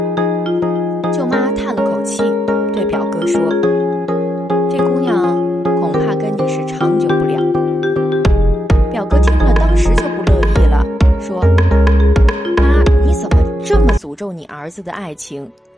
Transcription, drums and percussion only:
8.25 kick
8.70 kick
9.27 cross-stick
9.56 cross-stick
9.98 cross-stick
10.27 kick
10.43 cross-stick
10.56 kick
11.01 kick
11.58 cross-stick
11.87 cross-stick
12.16 kick
12.29 cross-stick
12.57 cross-stick
12.86 kick
13.31 kick
13.89 cross-stick

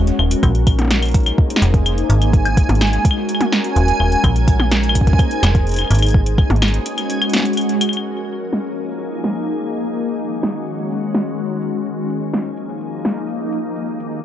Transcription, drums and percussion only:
0.07 closed hi-hat
0.19 claves
0.31 closed hi-hat
0.43 kick, closed hi-hat, claves
0.55 closed hi-hat
0.67 kick, closed hi-hat, claves
0.79 closed hi-hat, high tom
0.82 high tom
0.85 high tom
0.88 snare, closed hi-hat, high tom
0.91 high tom
0.97 high tom
1.00 closed hi-hat, high tom, claves
1.05 closed hi-hat
1.08 closed hi-hat
1.11 kick, closed hi-hat
1.14 closed hi-hat
1.20 closed hi-hat
1.23 closed hi-hat
1.26 closed hi-hat, claves
1.38 kick
1.50 closed hi-hat, shaker
1.56 snare
1.62 closed hi-hat
1.74 kick, closed hi-hat
1.86 closed hi-hat, claves
1.98 closed hi-hat
2.10 closed hi-hat
2.22 closed hi-hat, claves, shaker
2.33 kick, closed hi-hat
2.45 closed hi-hat, claves
2.57 kick, closed hi-hat, shaker
2.63 shaker
2.69 closed hi-hat, high tom, shaker
2.75 closed hi-hat, shaker
2.81 snare, closed hi-hat, claves
2.87 closed hi-hat
2.93 closed hi-hat
3.05 kick, closed hi-hat
3.11 claves
3.29 closed hi-hat
3.35 claves
3.41 closed hi-hat, high tom
3.52 snare
3.64 closed hi-hat
3.76 closed hi-hat
3.88 closed hi-hat
4.00 claves
4.12 closed hi-hat
4.24 kick, closed hi-hat, claves
4.36 closed hi-hat
4.48 kick, closed hi-hat
4.60 high tom, claves
4.72 snare, closed hi-hat
4.83 closed hi-hat
4.89 claves
4.95 kick, closed hi-hat
5.01 kick
5.07 kick, closed hi-hat
5.13 kick
5.19 kick, closed hi-hat, claves
5.31 closed hi-hat, shaker
5.43 snare, closed hi-hat, claves
5.55 kick, closed hi-hat
5.67 closed hi-hat
5.69 closed hi-hat
5.72 closed hi-hat
5.74 closed hi-hat
5.76 closed hi-hat
5.79 closed hi-hat, claves
5.82 claves
5.85 claves
5.88 closed hi-hat, claves
5.91 claves
5.93 closed hi-hat, claves
5.96 closed hi-hat, claves
5.99 closed hi-hat, claves
6.02 closed hi-hat, claves
6.08 closed hi-hat, shaker
6.10 kick, closed hi-hat
6.26 closed hi-hat
6.38 kick, claves, shaker
6.50 closed hi-hat, high tom
6.56 closed hi-hat
6.62 snare, closed hi-hat, claves
6.68 closed hi-hat
6.74 closed hi-hat
6.86 closed hi-hat
6.98 closed hi-hat, claves
7.10 closed hi-hat
7.22 closed hi-hat, claves
7.30 snare, closed hi-hat
7.33 snare, closed hi-hat
7.37 snare, closed hi-hat
7.42 snare, closed hi-hat
7.53 closed hi-hat
7.57 closed hi-hat, claves
7.61 closed hi-hat
7.69 closed hi-hat
7.81 closed hi-hat, claves
7.89 closed hi-hat, claves
7.97 claves
8.05 closed hi-hat
8.17 closed hi-hat
8.29 closed hi-hat
8.53 snare, closed hi-hat
8.59 closed hi-hat
8.65 closed hi-hat
8.70 closed hi-hat
8.76 closed hi-hat
9.00 closed hi-hat
9.12 closed hi-hat
9.24 snare, closed hi-hat
9.48 closed hi-hat
9.60 closed hi-hat
9.72 closed hi-hat
9.84 closed hi-hat
9.96 closed hi-hat
10.07 closed hi-hat
10.19 closed hi-hat
10.31 closed hi-hat
10.34 closed hi-hat
10.37 closed hi-hat
10.40 snare, closed hi-hat
10.43 closed hi-hat
10.55 closed hi-hat
10.61 closed hi-hat
10.67 closed hi-hat
10.79 closed hi-hat
10.91 closed hi-hat
11.03 closed hi-hat
11.14 snare, closed hi-hat
11.26 closed hi-hat
11.38 closed hi-hat
11.62 closed hi-hat
11.86 closed hi-hat
11.98 closed hi-hat
12.02 closed hi-hat
12.06 closed hi-hat
12.10 closed hi-hat
12.18 closed hi-hat
12.22 closed hi-hat
12.34 snare, closed hi-hat
12.45 closed hi-hat
12.57 closed hi-hat
12.69 closed hi-hat
12.81 closed hi-hat
13.05 snare, closed hi-hat
13.25 closed hi-hat
13.29 closed hi-hat
13.41 closed hi-hat
13.53 closed hi-hat
13.76 closed hi-hat
13.88 closed hi-hat
14.00 closed hi-hat
14.12 closed hi-hat

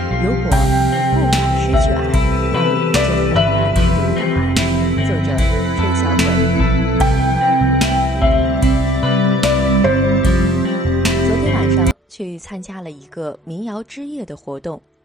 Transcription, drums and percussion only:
0.52 kick, crash, ride
1.33 snare, ride, tambourine
1.73 kick
2.14 kick, ride
2.94 snare, ride, tambourine
3.76 kick, ride
4.57 snare, ride, tambourine
5.38 kick, ride
6.19 snare, ride, tambourine
6.60 kick
7.00 kick, ride
7.81 snare, ride, tambourine
8.22 kick
8.63 kick, ride
9.43 snare, ride, tambourine
10.25 kick, ride
11.05 snare, ride, tambourine
11.87 kick, ride

